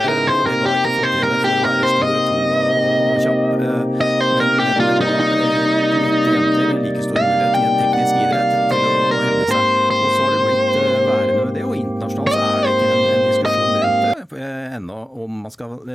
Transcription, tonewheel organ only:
X:1
M:12/8
L:1/8
Q:3/8=51
K:Cm
V:1 name="Tonewheel organ"
[_D,=B,E=EA] [C,_B,C_EG]8- [C,B,CEG]3 | [C,G,B,Ed]12 | [A,,B,CG]12 |]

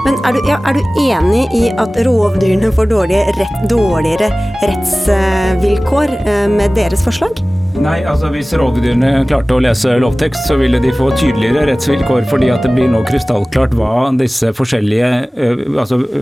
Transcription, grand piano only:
X:1
M:4/4
L:1/8
Q:"Swing" 1/4=155
K:Abdor
V:1 name="Grand piano"
=c' =d' c' _c' (3b =c' b a =g | ^f3 =d _d2 z =a | b a f a b d f a | g e d f g =A =c f- |
f4 z4 | z8 | [K:Bbm] z4 z f d B | _c d B A B d f =d |
(3e f e d g2 z3 |]
V:2 name="Grand piano"
[=G,B,=C]8 | [^F,^G,=D] z3 [F,G,D] z3 | z3 [A,B,F] z4 | [G,DF]3 z [=A,=CG]3 z |
z [F,=CE]6- [F,CE] | [^G,^A,=D]4 [=A,^C^D]4 | [K:Bbm] z3 [D,A,C] z4 | z [E,F,_C]4 [E,F,C] z2 |
[F,A,B,]3 z4 z |]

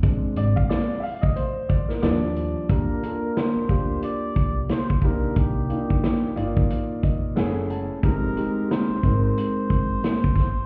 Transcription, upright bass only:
X:1
M:4/4
L:1/16
Q:"Swing 16ths" 1/4=90
K:Eb
V:1 name="Upright bass" clef=bass
F,,,2 A,,, z4 F,,, z4 E,,4 | E,,2 z4 D,,2 z2 C,,2 z2 C,, z | C,,2 z4 G,,,2 z2 F,,,2 _G,,,4 | F,,,2 z4 A,,,2 z2 G,,,2 z2 G,,, z |]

